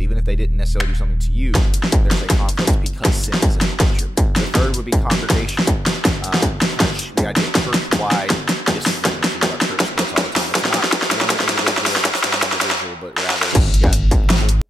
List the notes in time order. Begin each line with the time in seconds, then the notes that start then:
Already playing: D#1
0.80 finger snap
1.55 G#1, kick, snare, closed hi-hat
1.74 closed hi-hat
1.83 snare
1.92 kick, closed hi-hat
2.11 snare, closed hi-hat
2.30 kick, snare, closed hi-hat
2.49 closed hi-hat
2.59 snare
2.67 kick, closed hi-hat
2.86 closed hi-hat
3.05 B1, kick, snare, closed hi-hat
3.24 closed hi-hat
3.33 snare
3.42 kick, closed hi-hat
3.61 snare, closed hi-hat
3.80 kick, snare, closed hi-hat
3.99 closed hi-hat
4.17 kick, closed hi-hat
4.36 snare, closed hi-hat
4.55 F#1, kick, snare, closed hi-hat
4.74 closed hi-hat
4.92 kick, closed hi-hat
5.11 snare, closed hi-hat
5.30 kick, snare, closed hi-hat
5.49 closed hi-hat
5.59 snare
5.67 kick, closed hi-hat
5.86 D#1, snare, closed hi-hat
6.05 kick, snare, closed hi-hat
6.24 closed hi-hat
6.34 snare
6.42 kick, closed hi-hat
6.62 snare, closed hi-hat
6.80 kick, snare, closed hi-hat
6.99 closed hi-hat
7.17 kick, closed hi-hat
7.36 snare, closed hi-hat
7.55 G#1, kick, snare, closed hi-hat
7.74 snare, closed hi-hat
7.92 kick, snare, closed hi-hat
8.11 snare, closed hi-hat
8.30 kick, snare, closed hi-hat
8.49 snare, closed hi-hat
8.67 kick, snare, closed hi-hat
8.86 snare, open hi-hat
9.05 B1, kick, snare, closed hi-hat
9.24 snare, closed hi-hat
9.43 kick, snare, closed hi-hat
9.61 snare, closed hi-hat
9.80 kick, snare, closed hi-hat
9.99 snare, closed hi-hat
10.18 kick, snare, closed hi-hat
10.36 snare, open hi-hat
10.55 kick, snare, closed hi-hat
10.65 snare
10.74 snare, closed hi-hat
10.84 snare
10.92 kick, snare, closed hi-hat
11.02 snare
11.11 snare, closed hi-hat
11.21 snare
11.30 kick, snare, closed hi-hat
11.40 snare
11.49 snare, closed hi-hat
11.59 snare
11.68 kick, snare, closed hi-hat
11.78 snare
11.86 snare, open hi-hat
11.96 snare
12.05 kick, snare, closed hi-hat
12.15 snare
12.24 snare, closed hi-hat
12.34 snare
12.43 kick, snare, closed hi-hat
12.52 snare
12.61 snare, closed hi-hat
12.71 snare
13.18 snare
13.30 snare
13.43 snare
13.55 G#1, kick, closed hi-hat, crash
13.74 closed hi-hat
13.84 kick
13.93 closed hi-hat
14.11 kick, closed hi-hat
14.30 snare, closed hi-hat
14.49 closed hi-hat